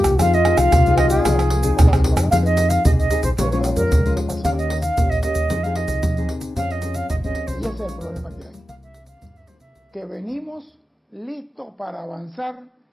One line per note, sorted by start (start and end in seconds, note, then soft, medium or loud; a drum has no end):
0.00 0.17 G2 medium
0.00 0.14 A#3 medium
0.00 0.15 F4 medium
0.00 0.15 G4 medium
0.00 0.21 G4 loud
0.04 0.16 C2 medium
0.04 pandeiro medium
0.04 tamborim medium
0.04 shaker medium
0.04 surdo soft
0.19 0.53 F2 medium
0.19 0.70 F3 medium
0.19 0.35 C4 medium
0.19 0.35 D#4 medium
0.19 2.05 F4 loud
0.19 0.35 G#4 medium
0.19 0.35 F5 loud
0.19 pandeiro medium
0.19 tamborim medium
0.19 shaker medium
0.19 surdo medium
0.34 0.59 D#5 medium
0.34 pandeiro soft
0.34 shaker soft
0.44 0.70 C4 soft
0.44 0.70 D#4 medium
0.44 0.71 G#4 medium
0.44 pandeiro medium
0.44 tamborim medium
0.57 0.69 C2 medium
0.57 0.97 F5 loud
0.57 pandeiro medium
0.57 tamborim medium
0.57 shaker medium
0.72 1.17 C2 loud
0.72 1.23 C3 medium
0.72 pandeiro medium
0.72 tamborim medium
0.72 shaker medium
0.72 surdo medium
0.86 1.22 C4 medium
0.86 1.22 D#4 medium
0.86 1.22 G#4 medium
0.86 pandeiro soft
0.86 shaker soft
0.86 surdo soft
0.97 1.09 D#5 medium
0.97 pandeiro medium
0.97 tamborim medium
1.10 2.00 G#4 medium
1.10 pandeiro medium
1.10 shaker medium
1.10 surdo soft
1.25 1.70 C2 medium
1.25 1.76 F3 soft
1.25 1.50 C4 soft
1.25 1.51 D#4 soft
1.25 1.51 G#4 medium
1.25 pandeiro medium
1.25 tamborim medium
1.25 shaker medium
1.25 surdo medium
1.39 pandeiro soft
1.39 tamborim medium
1.39 shaker soft
1.50 pandeiro medium
1.63 1.87 C4 medium
1.63 1.87 D#4 medium
1.63 1.87 G#4 medium
1.63 pandeiro medium
1.63 shaker medium
1.63 surdo soft
1.79 2.12 C2 medium
1.79 2.29 C3 medium
1.79 pandeiro medium
1.79 tamborim medium
1.79 shaker medium
1.79 surdo loud
1.93 2.28 C4 medium
1.93 2.28 D#4 medium
1.93 2.28 G#4 medium
1.93 pandeiro soft
1.93 tamborim medium
1.93 shaker soft
2.04 pandeiro medium
2.04 surdo soft
2.16 2.28 F2 medium
2.16 pandeiro medium
2.16 tamborim medium
2.16 shaker medium
2.16 surdo soft
2.31 2.77 F2 loud
2.31 2.82 F3 medium
2.31 2.81 C4 medium
2.31 2.81 D#4 medium
2.31 2.81 G#4 medium
2.31 2.37 F5 loud
2.31 pandeiro medium
2.31 shaker medium
2.31 surdo soft
2.45 2.70 D#5 medium
2.45 pandeiro soft
2.45 shaker soft
2.57 pandeiro medium
2.57 shaker medium
2.69 2.83 F5 medium
2.69 pandeiro medium
2.69 shaker medium
2.85 3.07 C2 loud
2.85 3.35 C3 soft
2.85 3.07 C4 soft
2.85 3.07 D#4 medium
2.85 3.07 G#4 soft
2.85 2.91 D#5 medium
2.85 pandeiro medium
2.85 shaker medium
2.85 surdo medium
2.99 3.23 D#5 medium
2.99 pandeiro soft
2.99 shaker soft
2.99 surdo soft
3.11 3.28 C4 medium
3.11 3.28 D#4 medium
3.11 3.28 G#4 medium
3.11 pandeiro medium
3.11 shaker medium
3.23 3.35 B1 medium
3.23 3.29 C5 medium
3.23 pandeiro medium
3.23 shaker medium
3.23 surdo soft
3.38 3.72 A#1 medium
3.38 3.88 A#2 soft
3.38 3.46 G#3 soft
3.38 3.46 C#4 soft
3.38 3.46 F4 medium
3.38 3.50 C#5 medium
3.38 pandeiro medium
3.38 shaker medium
3.38 surdo medium
3.52 4.00 G#3 medium
3.52 4.01 C#4 medium
3.52 4.01 F4 medium
3.52 3.58 C#5 medium
3.52 pandeiro soft
3.52 shaker soft
3.64 pandeiro medium
3.64 shaker medium
3.76 3.88 F2 medium
3.76 4.13 A#4 medium
3.76 pandeiro medium
3.76 shaker medium
3.76 surdo soft
3.91 4.13 C#2 medium
3.91 4.41 F2 medium
3.91 pandeiro medium
3.91 shaker medium
3.91 surdo loud
4.05 4.40 G#3 medium
4.05 4.40 C#4 medium
4.05 4.40 F4 medium
4.05 pandeiro soft
4.05 shaker soft
4.17 pandeiro medium
4.30 pandeiro medium
4.30 shaker medium
4.30 surdo soft
4.44 4.89 D#2 loud
4.44 4.95 D#3 medium
4.44 4.78 A#3 medium
4.44 4.79 C#4 medium
4.44 4.79 G4 medium
4.44 4.50 F5 loud
4.44 pandeiro medium
4.44 shaker medium
4.44 surdo medium
4.58 4.80 D#5 medium
4.58 pandeiro soft
4.58 shaker soft
4.70 pandeiro medium
4.80 5.11 F5 medium
4.80 pandeiro medium
4.80 shaker medium
4.97 5.20 A#1 medium
4.97 5.48 A#2 soft
4.97 5.20 A#3 soft
4.97 5.20 C#4 soft
4.97 5.20 G4 soft
4.97 pandeiro medium
4.97 shaker medium
4.97 surdo medium
5.09 5.21 D#5 medium
5.09 pandeiro soft
5.09 shaker soft
5.09 surdo soft
5.22 5.48 A#3 medium
5.22 5.48 C#4 medium
5.22 5.48 G4 medium
5.22 5.65 D#5 medium
5.22 pandeiro medium
5.22 shaker medium
5.35 5.47 D#2 medium
5.35 pandeiro medium
5.35 shaker medium
5.35 surdo soft
5.50 5.84 F2 medium
5.50 6.01 F3 soft
5.50 5.58 C4 soft
5.50 5.58 D#4 medium
5.50 5.58 G#4 soft
5.50 pandeiro medium
5.50 shaker medium
5.50 surdo medium
5.63 6.13 C4 medium
5.63 6.13 D#4 medium
5.63 6.13 G#4 medium
5.63 5.77 F5 medium
5.63 pandeiro soft
5.63 shaker soft
5.75 6.29 D#5 medium
5.75 pandeiro medium
5.88 6.00 C2 medium
5.88 pandeiro medium
5.88 shaker medium
5.88 surdo soft
6.03 6.54 C3 medium
6.03 6.26 F3 medium
6.03 pandeiro medium
6.03 shaker medium
6.03 surdo loud
6.17 6.53 C4 medium
6.17 6.53 D#4 medium
6.17 6.53 G#4 medium
6.17 pandeiro soft
6.17 shaker soft
6.29 pandeiro medium
6.29 surdo soft
6.41 pandeiro medium
6.41 shaker medium
6.41 surdo soft
6.56 7.01 F2 loud
6.56 7.07 F3 medium
6.56 6.79 C4 medium
6.56 6.79 C#4 medium
6.56 6.79 G#4 medium
6.56 6.73 F5 loud
6.56 pandeiro medium
6.56 shaker medium
6.56 surdo medium
6.70 6.96 D#5 medium
6.70 pandeiro soft
6.70 shaker soft
6.82 7.07 C4 medium
6.82 7.08 C#4 medium
6.82 7.08 G#4 medium
6.82 pandeiro medium
6.82 shaker medium
6.94 7.09 F5 loud
6.94 pandeiro medium
6.94 shaker medium
7.09 7.32 G#1 medium
7.09 7.60 F3 soft
7.09 7.15 D#5 medium
7.09 pandeiro medium
7.09 shaker medium
7.09 surdo medium
7.24 7.59 C4 medium
7.24 7.59 C#4 medium
7.24 7.59 G#4 medium
7.24 7.48 D#5 medium
7.24 pandeiro soft
7.24 shaker soft
7.24 surdo soft
7.35 pandeiro medium
7.47 7.59 C2 medium
7.47 7.61 C5 medium
7.47 pandeiro medium
7.47 shaker medium
7.47 surdo soft
7.62 7.96 A#1 medium
7.62 8.13 A#2 soft
7.62 7.85 G#3 soft
7.62 7.85 C#4 soft
7.62 7.85 F4 medium
7.62 7.75 C#5 medium
7.62 pandeiro medium
7.62 shaker medium
7.62 surdo medium
7.76 8.00 C#5 medium
7.76 pandeiro soft
7.76 shaker soft
7.88 8.14 G#3 medium
7.88 8.14 C#4 medium
7.88 8.14 F4 medium
7.88 pandeiro medium
7.88 shaker medium
8.00 8.13 F2 medium
8.00 8.39 A#4 medium
8.00 pandeiro medium
8.00 shaker medium
8.00 surdo soft
8.16 8.38 A#1 medium
8.16 8.66 F2 medium
8.16 pandeiro medium
8.16 shaker medium
8.16 surdo loud
8.29 8.51 G#3 medium
8.29 8.52 C#4 medium
8.29 8.52 F4 medium
8.29 pandeiro soft
8.29 shaker soft
8.41 pandeiro medium
8.53 8.90 G3 medium
8.53 8.90 A#3 medium
8.53 8.90 E4 medium
8.53 pandeiro medium
8.53 shaker medium
8.53 surdo soft
8.68 9.14 C2 medium
8.68 9.19 C3 soft
8.68 8.74 F5 loud
8.68 pandeiro medium
8.68 shaker medium
8.68 surdo soft
8.83 9.06 E5 medium
8.83 pandeiro soft
8.83 shaker soft
8.94 pandeiro medium
8.94 shaker medium
9.06 9.38 F5 medium
9.06 pandeiro medium
9.06 shaker medium
9.22 9.73 G2 soft
9.22 9.45 G2 medium
9.22 9.38 G3 medium
9.22 9.38 A#3 soft
9.22 9.38 E4 medium
9.22 pandeiro medium
9.22 shaker medium
9.22 surdo medium
9.36 9.49 E5 medium
9.36 pandeiro soft
9.36 shaker soft
9.36 surdo soft
9.47 9.84 G3 soft
9.47 9.84 A#3 medium
9.47 9.84 E4 medium
9.47 9.60 C5 medium
9.47 pandeiro medium
9.47 shaker medium
9.60 9.72 C3 medium
9.60 10.50 E5 medium
9.60 pandeiro medium
9.60 shaker medium
9.60 surdo soft
9.75 10.09 C2 medium
9.75 10.26 C3 soft
9.75 pandeiro medium
9.75 shaker medium
9.75 surdo medium
9.89 10.38 G3 medium
9.89 10.38 A#3 soft
9.89 10.38 E4 medium
9.89 pandeiro soft
9.89 shaker soft
10.01 pandeiro medium
10.13 10.25 G2 medium
10.13 pandeiro medium
10.13 shaker medium
10.13 surdo soft
10.28 10.79 G2 medium
10.28 10.51 C3 medium
10.28 pandeiro medium
10.28 shaker medium
10.28 surdo medium
10.42 10.78 G3 medium
10.42 10.78 A#3 medium
10.42 10.78 E4 medium
10.42 pandeiro soft
10.42 tamborim medium
10.42 shaker soft
10.54 surdo medium
10.54 pandeiro medium
10.54 surdo soft
10.67 pandeiro medium
10.67 shaker medium
10.67 surdo medium